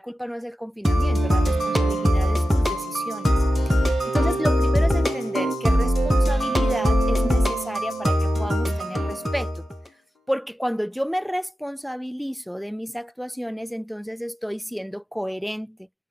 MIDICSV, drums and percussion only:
0, 0, Header, 1, 2, 480
1, 0, Start_track
1, 0, Tempo, 600000
1, 682, Time_signature, 4, 2, 24, 8
1, 10644, End_track
2, 0, Start_track
2, 0, Title_t, "Drums"
2, 681, Note_on_c, 9, 82, 70
2, 682, Note_on_c, 9, 36, 118
2, 683, Note_on_c, 9, 42, 78
2, 761, Note_off_c, 9, 82, 0
2, 762, Note_off_c, 9, 36, 0
2, 763, Note_off_c, 9, 42, 0
2, 800, Note_on_c, 9, 82, 50
2, 880, Note_off_c, 9, 82, 0
2, 924, Note_on_c, 9, 82, 47
2, 925, Note_on_c, 9, 42, 54
2, 1004, Note_off_c, 9, 82, 0
2, 1005, Note_off_c, 9, 42, 0
2, 1042, Note_on_c, 9, 82, 71
2, 1043, Note_on_c, 9, 36, 99
2, 1122, Note_off_c, 9, 82, 0
2, 1123, Note_off_c, 9, 36, 0
2, 1164, Note_on_c, 9, 42, 82
2, 1165, Note_on_c, 9, 82, 67
2, 1244, Note_off_c, 9, 42, 0
2, 1245, Note_off_c, 9, 82, 0
2, 1282, Note_on_c, 9, 82, 56
2, 1362, Note_off_c, 9, 82, 0
2, 1402, Note_on_c, 9, 38, 127
2, 1402, Note_on_c, 9, 42, 56
2, 1408, Note_on_c, 9, 26, 101
2, 1482, Note_off_c, 9, 38, 0
2, 1482, Note_off_c, 9, 42, 0
2, 1488, Note_off_c, 9, 26, 0
2, 1520, Note_on_c, 9, 82, 69
2, 1600, Note_off_c, 9, 82, 0
2, 1641, Note_on_c, 9, 36, 114
2, 1641, Note_on_c, 9, 82, 71
2, 1644, Note_on_c, 9, 42, 88
2, 1721, Note_off_c, 9, 36, 0
2, 1721, Note_off_c, 9, 82, 0
2, 1724, Note_off_c, 9, 42, 0
2, 1764, Note_on_c, 9, 82, 54
2, 1844, Note_off_c, 9, 82, 0
2, 1882, Note_on_c, 9, 42, 55
2, 1883, Note_on_c, 9, 38, 59
2, 1885, Note_on_c, 9, 82, 62
2, 1962, Note_off_c, 9, 42, 0
2, 1963, Note_off_c, 9, 38, 0
2, 1965, Note_off_c, 9, 82, 0
2, 2002, Note_on_c, 9, 82, 76
2, 2003, Note_on_c, 9, 36, 95
2, 2004, Note_on_c, 9, 37, 89
2, 2082, Note_off_c, 9, 82, 0
2, 2083, Note_off_c, 9, 36, 0
2, 2084, Note_off_c, 9, 37, 0
2, 2121, Note_on_c, 9, 82, 67
2, 2123, Note_on_c, 9, 42, 74
2, 2124, Note_on_c, 9, 38, 111
2, 2131, Note_on_c, 9, 26, 91
2, 2201, Note_off_c, 9, 82, 0
2, 2203, Note_off_c, 9, 42, 0
2, 2204, Note_off_c, 9, 38, 0
2, 2211, Note_off_c, 9, 26, 0
2, 2244, Note_on_c, 9, 82, 55
2, 2324, Note_off_c, 9, 82, 0
2, 2359, Note_on_c, 9, 82, 53
2, 2364, Note_on_c, 9, 42, 54
2, 2439, Note_off_c, 9, 82, 0
2, 2444, Note_off_c, 9, 42, 0
2, 2484, Note_on_c, 9, 82, 77
2, 2564, Note_off_c, 9, 82, 0
2, 2600, Note_on_c, 9, 82, 70
2, 2602, Note_on_c, 9, 36, 119
2, 2603, Note_on_c, 9, 42, 80
2, 2680, Note_off_c, 9, 82, 0
2, 2682, Note_off_c, 9, 36, 0
2, 2683, Note_off_c, 9, 42, 0
2, 2720, Note_on_c, 9, 82, 53
2, 2800, Note_off_c, 9, 82, 0
2, 2844, Note_on_c, 9, 82, 49
2, 2845, Note_on_c, 9, 42, 55
2, 2924, Note_off_c, 9, 82, 0
2, 2925, Note_off_c, 9, 42, 0
2, 2962, Note_on_c, 9, 82, 75
2, 2963, Note_on_c, 9, 36, 99
2, 3042, Note_off_c, 9, 82, 0
2, 3043, Note_off_c, 9, 36, 0
2, 3081, Note_on_c, 9, 38, 70
2, 3085, Note_on_c, 9, 42, 76
2, 3085, Note_on_c, 9, 82, 66
2, 3161, Note_off_c, 9, 38, 0
2, 3165, Note_off_c, 9, 42, 0
2, 3165, Note_off_c, 9, 82, 0
2, 3202, Note_on_c, 9, 82, 55
2, 3282, Note_off_c, 9, 82, 0
2, 3322, Note_on_c, 9, 42, 58
2, 3323, Note_on_c, 9, 65, 77
2, 3402, Note_off_c, 9, 42, 0
2, 3403, Note_off_c, 9, 65, 0
2, 3440, Note_on_c, 9, 82, 69
2, 3520, Note_off_c, 9, 82, 0
2, 3562, Note_on_c, 9, 82, 70
2, 3564, Note_on_c, 9, 42, 87
2, 3642, Note_off_c, 9, 82, 0
2, 3644, Note_off_c, 9, 42, 0
2, 3685, Note_on_c, 9, 82, 56
2, 3765, Note_off_c, 9, 82, 0
2, 3802, Note_on_c, 9, 42, 57
2, 3804, Note_on_c, 9, 36, 103
2, 3805, Note_on_c, 9, 82, 59
2, 3882, Note_off_c, 9, 42, 0
2, 3884, Note_off_c, 9, 36, 0
2, 3885, Note_off_c, 9, 82, 0
2, 3922, Note_on_c, 9, 82, 74
2, 3923, Note_on_c, 9, 37, 93
2, 4002, Note_off_c, 9, 82, 0
2, 4003, Note_off_c, 9, 37, 0
2, 4042, Note_on_c, 9, 65, 48
2, 4042, Note_on_c, 9, 82, 69
2, 4043, Note_on_c, 9, 42, 76
2, 4044, Note_on_c, 9, 38, 113
2, 4051, Note_on_c, 9, 26, 86
2, 4122, Note_off_c, 9, 65, 0
2, 4122, Note_off_c, 9, 82, 0
2, 4123, Note_off_c, 9, 42, 0
2, 4124, Note_off_c, 9, 38, 0
2, 4131, Note_off_c, 9, 26, 0
2, 4165, Note_on_c, 9, 82, 54
2, 4245, Note_off_c, 9, 82, 0
2, 4280, Note_on_c, 9, 82, 50
2, 4284, Note_on_c, 9, 42, 56
2, 4360, Note_off_c, 9, 82, 0
2, 4364, Note_off_c, 9, 42, 0
2, 4405, Note_on_c, 9, 82, 79
2, 4485, Note_off_c, 9, 82, 0
2, 4522, Note_on_c, 9, 36, 120
2, 4522, Note_on_c, 9, 82, 71
2, 4523, Note_on_c, 9, 42, 76
2, 4602, Note_off_c, 9, 36, 0
2, 4602, Note_off_c, 9, 82, 0
2, 4603, Note_off_c, 9, 42, 0
2, 4640, Note_on_c, 9, 82, 52
2, 4720, Note_off_c, 9, 82, 0
2, 4765, Note_on_c, 9, 42, 55
2, 4765, Note_on_c, 9, 82, 49
2, 4845, Note_off_c, 9, 42, 0
2, 4845, Note_off_c, 9, 82, 0
2, 4883, Note_on_c, 9, 36, 99
2, 4883, Note_on_c, 9, 82, 72
2, 4963, Note_off_c, 9, 36, 0
2, 4963, Note_off_c, 9, 82, 0
2, 5005, Note_on_c, 9, 42, 77
2, 5005, Note_on_c, 9, 82, 66
2, 5085, Note_off_c, 9, 42, 0
2, 5085, Note_off_c, 9, 82, 0
2, 5123, Note_on_c, 9, 82, 56
2, 5203, Note_off_c, 9, 82, 0
2, 5242, Note_on_c, 9, 38, 122
2, 5242, Note_on_c, 9, 42, 57
2, 5248, Note_on_c, 9, 26, 105
2, 5322, Note_off_c, 9, 38, 0
2, 5322, Note_off_c, 9, 42, 0
2, 5328, Note_off_c, 9, 26, 0
2, 5360, Note_on_c, 9, 82, 68
2, 5440, Note_off_c, 9, 82, 0
2, 5481, Note_on_c, 9, 36, 112
2, 5481, Note_on_c, 9, 82, 69
2, 5484, Note_on_c, 9, 42, 88
2, 5561, Note_off_c, 9, 36, 0
2, 5561, Note_off_c, 9, 82, 0
2, 5564, Note_off_c, 9, 42, 0
2, 5604, Note_on_c, 9, 82, 56
2, 5684, Note_off_c, 9, 82, 0
2, 5722, Note_on_c, 9, 42, 56
2, 5723, Note_on_c, 9, 38, 62
2, 5724, Note_on_c, 9, 82, 59
2, 5802, Note_off_c, 9, 42, 0
2, 5803, Note_off_c, 9, 38, 0
2, 5804, Note_off_c, 9, 82, 0
2, 5841, Note_on_c, 9, 82, 75
2, 5843, Note_on_c, 9, 36, 102
2, 5843, Note_on_c, 9, 37, 97
2, 5921, Note_off_c, 9, 82, 0
2, 5923, Note_off_c, 9, 36, 0
2, 5923, Note_off_c, 9, 37, 0
2, 5960, Note_on_c, 9, 82, 66
2, 5962, Note_on_c, 9, 42, 76
2, 5964, Note_on_c, 9, 38, 115
2, 5970, Note_on_c, 9, 26, 86
2, 6040, Note_off_c, 9, 82, 0
2, 6042, Note_off_c, 9, 42, 0
2, 6044, Note_off_c, 9, 38, 0
2, 6050, Note_off_c, 9, 26, 0
2, 6083, Note_on_c, 9, 82, 53
2, 6163, Note_off_c, 9, 82, 0
2, 6199, Note_on_c, 9, 82, 52
2, 6203, Note_on_c, 9, 42, 54
2, 6279, Note_off_c, 9, 82, 0
2, 6283, Note_off_c, 9, 42, 0
2, 6324, Note_on_c, 9, 82, 75
2, 6404, Note_off_c, 9, 82, 0
2, 6440, Note_on_c, 9, 82, 75
2, 6443, Note_on_c, 9, 42, 80
2, 6520, Note_off_c, 9, 82, 0
2, 6523, Note_off_c, 9, 42, 0
2, 6559, Note_on_c, 9, 82, 52
2, 6639, Note_off_c, 9, 82, 0
2, 6683, Note_on_c, 9, 82, 50
2, 6685, Note_on_c, 9, 42, 52
2, 6763, Note_off_c, 9, 82, 0
2, 6765, Note_off_c, 9, 42, 0
2, 6803, Note_on_c, 9, 82, 72
2, 6883, Note_off_c, 9, 82, 0
2, 6922, Note_on_c, 9, 38, 69
2, 6925, Note_on_c, 9, 82, 69
2, 6926, Note_on_c, 9, 42, 74
2, 7002, Note_off_c, 9, 38, 0
2, 7005, Note_off_c, 9, 82, 0
2, 7006, Note_off_c, 9, 42, 0
2, 7043, Note_on_c, 9, 82, 57
2, 7123, Note_off_c, 9, 82, 0
2, 7162, Note_on_c, 9, 42, 58
2, 7162, Note_on_c, 9, 65, 73
2, 7242, Note_off_c, 9, 42, 0
2, 7242, Note_off_c, 9, 65, 0
2, 7280, Note_on_c, 9, 82, 71
2, 7360, Note_off_c, 9, 82, 0
2, 7401, Note_on_c, 9, 82, 72
2, 7404, Note_on_c, 9, 42, 92
2, 7481, Note_off_c, 9, 82, 0
2, 7484, Note_off_c, 9, 42, 0
2, 7524, Note_on_c, 9, 82, 56
2, 7604, Note_off_c, 9, 82, 0
2, 7642, Note_on_c, 9, 42, 55
2, 7645, Note_on_c, 9, 82, 59
2, 7722, Note_off_c, 9, 42, 0
2, 7725, Note_off_c, 9, 82, 0
2, 7762, Note_on_c, 9, 82, 78
2, 7763, Note_on_c, 9, 37, 91
2, 7842, Note_off_c, 9, 82, 0
2, 7843, Note_off_c, 9, 37, 0
2, 7880, Note_on_c, 9, 65, 48
2, 7880, Note_on_c, 9, 82, 70
2, 7883, Note_on_c, 9, 42, 76
2, 7885, Note_on_c, 9, 38, 113
2, 7891, Note_on_c, 9, 26, 90
2, 7960, Note_off_c, 9, 65, 0
2, 7960, Note_off_c, 9, 82, 0
2, 7963, Note_off_c, 9, 42, 0
2, 7965, Note_off_c, 9, 38, 0
2, 7971, Note_off_c, 9, 26, 0
2, 8004, Note_on_c, 9, 82, 56
2, 8084, Note_off_c, 9, 82, 0
2, 8119, Note_on_c, 9, 82, 50
2, 8123, Note_on_c, 9, 42, 55
2, 8199, Note_off_c, 9, 82, 0
2, 8203, Note_off_c, 9, 42, 0
2, 8244, Note_on_c, 9, 82, 76
2, 8324, Note_off_c, 9, 82, 0
2, 10644, End_track
0, 0, End_of_file